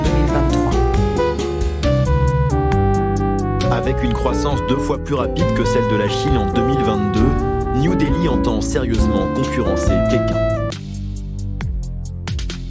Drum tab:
RD |xxxxxxxx|--------|--------|--------|
HH |--------|--------|--------|--------|
SD |r--r--r-|--------|--------|--------|
BD |o--oo--o|--------|--------|--------|

RD |--------|--------|
HH |--------|xxxxxxxx|
SD |--------|--r--r--|
BD |--------|o--oo--o|